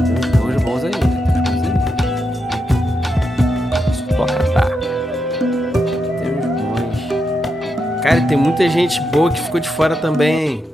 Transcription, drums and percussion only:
0, 0, Header, 1, 2, 480
1, 0, Start_track
1, 0, Tempo, 676437
1, 719, Time_signature, 7, 3, 24, 8
1, 7366, End_track
2, 0, Start_track
2, 0, Title_t, "Cajon"
2, 116, Note_on_c, 9, 38, 42
2, 187, Note_off_c, 9, 38, 0
2, 236, Note_on_c, 9, 36, 53
2, 307, Note_off_c, 9, 36, 0
2, 720, Note_on_c, 9, 36, 52
2, 720, Note_on_c, 9, 38, 50
2, 791, Note_off_c, 9, 36, 0
2, 791, Note_off_c, 9, 38, 0
2, 1325, Note_on_c, 9, 36, 42
2, 1325, Note_on_c, 9, 38, 42
2, 1396, Note_off_c, 9, 36, 0
2, 1396, Note_off_c, 9, 38, 0
2, 1561, Note_on_c, 9, 38, 16
2, 1632, Note_off_c, 9, 38, 0
2, 1801, Note_on_c, 9, 38, 42
2, 1872, Note_off_c, 9, 38, 0
2, 1922, Note_on_c, 9, 36, 55
2, 1992, Note_off_c, 9, 36, 0
2, 2047, Note_on_c, 9, 36, 28
2, 2118, Note_off_c, 9, 36, 0
2, 2162, Note_on_c, 9, 38, 33
2, 2232, Note_off_c, 9, 38, 0
2, 2285, Note_on_c, 9, 38, 41
2, 2356, Note_off_c, 9, 38, 0
2, 2406, Note_on_c, 9, 36, 38
2, 2477, Note_off_c, 9, 36, 0
2, 2526, Note_on_c, 9, 38, 32
2, 2597, Note_off_c, 9, 38, 0
2, 3125, Note_on_c, 9, 38, 43
2, 3196, Note_off_c, 9, 38, 0
2, 3242, Note_on_c, 9, 36, 36
2, 3313, Note_off_c, 9, 36, 0
2, 3724, Note_on_c, 9, 38, 13
2, 3795, Note_off_c, 9, 38, 0
2, 4082, Note_on_c, 9, 36, 44
2, 4153, Note_off_c, 9, 36, 0
2, 4206, Note_on_c, 9, 38, 36
2, 4277, Note_off_c, 9, 38, 0
2, 4805, Note_on_c, 9, 38, 52
2, 4876, Note_off_c, 9, 38, 0
2, 4922, Note_on_c, 9, 36, 37
2, 4993, Note_off_c, 9, 36, 0
2, 5280, Note_on_c, 9, 38, 47
2, 5351, Note_off_c, 9, 38, 0
2, 5399, Note_on_c, 9, 38, 15
2, 5470, Note_off_c, 9, 38, 0
2, 5762, Note_on_c, 9, 36, 45
2, 5833, Note_off_c, 9, 36, 0
2, 5882, Note_on_c, 9, 38, 38
2, 5953, Note_off_c, 9, 38, 0
2, 6480, Note_on_c, 9, 38, 50
2, 6551, Note_off_c, 9, 38, 0
2, 6602, Note_on_c, 9, 36, 40
2, 6673, Note_off_c, 9, 36, 0
2, 6962, Note_on_c, 9, 38, 50
2, 7033, Note_off_c, 9, 38, 0
2, 7084, Note_on_c, 9, 38, 14
2, 7154, Note_off_c, 9, 38, 0
2, 7366, End_track
0, 0, End_of_file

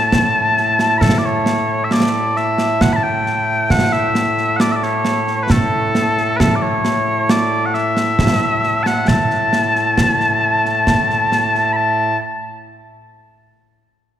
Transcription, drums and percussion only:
0, 0, Header, 1, 2, 480
1, 0, Start_track
1, 0, Key_signature, 3, "major"
1, 0, Tempo, 895522
1, 545, Time_signature, 3, 2, 24, 8
1, 7608, End_track
2, 0, Start_track
2, 0, Title_t, "Drums"
2, 66, Note_on_c, 9, 35, 59
2, 66, Note_on_c, 9, 38, 100
2, 120, Note_off_c, 9, 35, 0
2, 120, Note_off_c, 9, 38, 0
2, 307, Note_on_c, 9, 38, 27
2, 361, Note_off_c, 9, 38, 0
2, 425, Note_on_c, 9, 38, 74
2, 478, Note_off_c, 9, 38, 0
2, 542, Note_on_c, 9, 35, 62
2, 542, Note_on_c, 9, 38, 97
2, 596, Note_off_c, 9, 35, 0
2, 596, Note_off_c, 9, 38, 0
2, 783, Note_on_c, 9, 38, 78
2, 836, Note_off_c, 9, 38, 0
2, 1024, Note_on_c, 9, 38, 101
2, 1077, Note_off_c, 9, 38, 0
2, 1267, Note_on_c, 9, 38, 30
2, 1320, Note_off_c, 9, 38, 0
2, 1385, Note_on_c, 9, 38, 76
2, 1438, Note_off_c, 9, 38, 0
2, 1506, Note_on_c, 9, 35, 62
2, 1506, Note_on_c, 9, 38, 100
2, 1560, Note_off_c, 9, 35, 0
2, 1560, Note_off_c, 9, 38, 0
2, 1748, Note_on_c, 9, 38, 29
2, 1802, Note_off_c, 9, 38, 0
2, 1985, Note_on_c, 9, 35, 64
2, 1985, Note_on_c, 9, 38, 95
2, 2038, Note_off_c, 9, 35, 0
2, 2038, Note_off_c, 9, 38, 0
2, 2107, Note_on_c, 9, 38, 31
2, 2160, Note_off_c, 9, 38, 0
2, 2226, Note_on_c, 9, 38, 79
2, 2279, Note_off_c, 9, 38, 0
2, 2346, Note_on_c, 9, 38, 29
2, 2400, Note_off_c, 9, 38, 0
2, 2465, Note_on_c, 9, 38, 101
2, 2519, Note_off_c, 9, 38, 0
2, 2587, Note_on_c, 9, 38, 32
2, 2641, Note_off_c, 9, 38, 0
2, 2705, Note_on_c, 9, 38, 81
2, 2759, Note_off_c, 9, 38, 0
2, 2827, Note_on_c, 9, 38, 31
2, 2880, Note_off_c, 9, 38, 0
2, 2946, Note_on_c, 9, 35, 68
2, 2946, Note_on_c, 9, 38, 112
2, 3000, Note_off_c, 9, 35, 0
2, 3000, Note_off_c, 9, 38, 0
2, 3189, Note_on_c, 9, 38, 85
2, 3242, Note_off_c, 9, 38, 0
2, 3310, Note_on_c, 9, 38, 33
2, 3364, Note_off_c, 9, 38, 0
2, 3431, Note_on_c, 9, 35, 69
2, 3431, Note_on_c, 9, 38, 109
2, 3484, Note_off_c, 9, 35, 0
2, 3484, Note_off_c, 9, 38, 0
2, 3670, Note_on_c, 9, 38, 83
2, 3724, Note_off_c, 9, 38, 0
2, 3910, Note_on_c, 9, 38, 107
2, 3964, Note_off_c, 9, 38, 0
2, 4149, Note_on_c, 9, 38, 31
2, 4203, Note_off_c, 9, 38, 0
2, 4270, Note_on_c, 9, 38, 79
2, 4324, Note_off_c, 9, 38, 0
2, 4388, Note_on_c, 9, 35, 67
2, 4388, Note_on_c, 9, 38, 112
2, 4442, Note_off_c, 9, 35, 0
2, 4442, Note_off_c, 9, 38, 0
2, 4630, Note_on_c, 9, 38, 29
2, 4683, Note_off_c, 9, 38, 0
2, 4749, Note_on_c, 9, 38, 81
2, 4803, Note_off_c, 9, 38, 0
2, 4868, Note_on_c, 9, 35, 60
2, 4868, Note_on_c, 9, 38, 100
2, 4921, Note_off_c, 9, 35, 0
2, 4921, Note_off_c, 9, 38, 0
2, 4986, Note_on_c, 9, 38, 29
2, 5040, Note_off_c, 9, 38, 0
2, 5107, Note_on_c, 9, 38, 77
2, 5160, Note_off_c, 9, 38, 0
2, 5229, Note_on_c, 9, 38, 29
2, 5282, Note_off_c, 9, 38, 0
2, 5347, Note_on_c, 9, 35, 56
2, 5347, Note_on_c, 9, 38, 96
2, 5400, Note_off_c, 9, 35, 0
2, 5400, Note_off_c, 9, 38, 0
2, 5467, Note_on_c, 9, 38, 29
2, 5521, Note_off_c, 9, 38, 0
2, 5710, Note_on_c, 9, 38, 27
2, 5764, Note_off_c, 9, 38, 0
2, 5826, Note_on_c, 9, 35, 58
2, 5826, Note_on_c, 9, 38, 91
2, 5880, Note_off_c, 9, 35, 0
2, 5880, Note_off_c, 9, 38, 0
2, 5949, Note_on_c, 9, 38, 24
2, 6003, Note_off_c, 9, 38, 0
2, 6068, Note_on_c, 9, 38, 66
2, 6122, Note_off_c, 9, 38, 0
2, 6190, Note_on_c, 9, 38, 25
2, 6243, Note_off_c, 9, 38, 0
2, 7608, End_track
0, 0, End_of_file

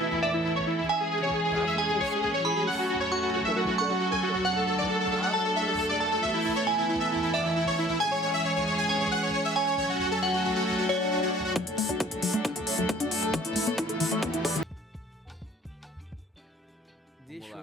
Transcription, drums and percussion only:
0, 0, Header, 1, 2, 480
1, 0, Start_track
1, 0, Key_signature, 3, "minor"
1, 0, Tempo, 444444
1, 963, Time_signature, 4, 2, 24, 8
1, 15800, End_track
2, 0, Start_track
2, 0, Title_t, "Drums"
2, 12483, Note_on_c, 9, 42, 79
2, 12484, Note_on_c, 9, 36, 107
2, 12591, Note_off_c, 9, 42, 0
2, 12592, Note_off_c, 9, 36, 0
2, 12604, Note_on_c, 9, 42, 53
2, 12712, Note_off_c, 9, 42, 0
2, 12724, Note_on_c, 9, 46, 97
2, 12832, Note_off_c, 9, 46, 0
2, 12843, Note_on_c, 9, 42, 51
2, 12951, Note_off_c, 9, 42, 0
2, 12963, Note_on_c, 9, 42, 76
2, 12964, Note_on_c, 9, 36, 101
2, 13071, Note_off_c, 9, 42, 0
2, 13072, Note_off_c, 9, 36, 0
2, 13083, Note_on_c, 9, 42, 52
2, 13191, Note_off_c, 9, 42, 0
2, 13202, Note_on_c, 9, 46, 98
2, 13310, Note_off_c, 9, 46, 0
2, 13323, Note_on_c, 9, 42, 55
2, 13431, Note_off_c, 9, 42, 0
2, 13443, Note_on_c, 9, 42, 78
2, 13444, Note_on_c, 9, 36, 115
2, 13551, Note_off_c, 9, 42, 0
2, 13552, Note_off_c, 9, 36, 0
2, 13563, Note_on_c, 9, 42, 52
2, 13671, Note_off_c, 9, 42, 0
2, 13683, Note_on_c, 9, 46, 94
2, 13791, Note_off_c, 9, 46, 0
2, 13803, Note_on_c, 9, 42, 53
2, 13911, Note_off_c, 9, 42, 0
2, 13923, Note_on_c, 9, 36, 107
2, 13923, Note_on_c, 9, 42, 73
2, 14031, Note_off_c, 9, 36, 0
2, 14031, Note_off_c, 9, 42, 0
2, 14042, Note_on_c, 9, 42, 62
2, 14150, Note_off_c, 9, 42, 0
2, 14163, Note_on_c, 9, 46, 102
2, 14271, Note_off_c, 9, 46, 0
2, 14283, Note_on_c, 9, 42, 51
2, 14391, Note_off_c, 9, 42, 0
2, 14403, Note_on_c, 9, 36, 114
2, 14404, Note_on_c, 9, 42, 78
2, 14511, Note_off_c, 9, 36, 0
2, 14512, Note_off_c, 9, 42, 0
2, 14523, Note_on_c, 9, 42, 51
2, 14631, Note_off_c, 9, 42, 0
2, 14643, Note_on_c, 9, 46, 104
2, 14751, Note_off_c, 9, 46, 0
2, 14762, Note_on_c, 9, 42, 52
2, 14870, Note_off_c, 9, 42, 0
2, 14883, Note_on_c, 9, 36, 110
2, 14883, Note_on_c, 9, 42, 80
2, 14991, Note_off_c, 9, 36, 0
2, 14991, Note_off_c, 9, 42, 0
2, 15004, Note_on_c, 9, 42, 52
2, 15112, Note_off_c, 9, 42, 0
2, 15123, Note_on_c, 9, 46, 105
2, 15231, Note_off_c, 9, 46, 0
2, 15243, Note_on_c, 9, 42, 51
2, 15351, Note_off_c, 9, 42, 0
2, 15363, Note_on_c, 9, 42, 79
2, 15364, Note_on_c, 9, 36, 113
2, 15471, Note_off_c, 9, 42, 0
2, 15472, Note_off_c, 9, 36, 0
2, 15483, Note_on_c, 9, 42, 52
2, 15591, Note_off_c, 9, 42, 0
2, 15604, Note_on_c, 9, 36, 63
2, 15604, Note_on_c, 9, 46, 102
2, 15712, Note_off_c, 9, 36, 0
2, 15712, Note_off_c, 9, 46, 0
2, 15724, Note_on_c, 9, 42, 53
2, 15800, Note_off_c, 9, 42, 0
2, 15800, End_track
0, 0, End_of_file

